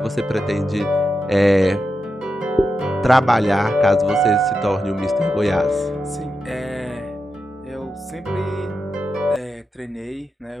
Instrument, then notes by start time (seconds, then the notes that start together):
harp
Already playing: G1 G2 D3 G3 B3 G4 A4 B4 C5 D5
0.18 A4 C5
0.37 G1 G2 C5 D#5
0.79 F#3 B4 D5
1.22 A3
1.61 C4 A4 C5
2.03 A3
2.21 G4 B4
2.40 F#3 A4 C5
2.79 G1 G2 G4 B4
3.22 G3
3.44 A4 C5
3.64 B3 D4 B4 D5
4.08 C2 C5 F#5
4.54 G3 C5 E5
4.97 C4 E4 B4 D5
5.21 A4 C5
5.44 D2 A4 D5
5.94 F#3
6.41 A3
6.87 D4
7.34 A3
7.81 F#3
8.25 G1 G2 G4 B4
8.69 G3
8.94 A4 C5
9.14 B3 B4 D5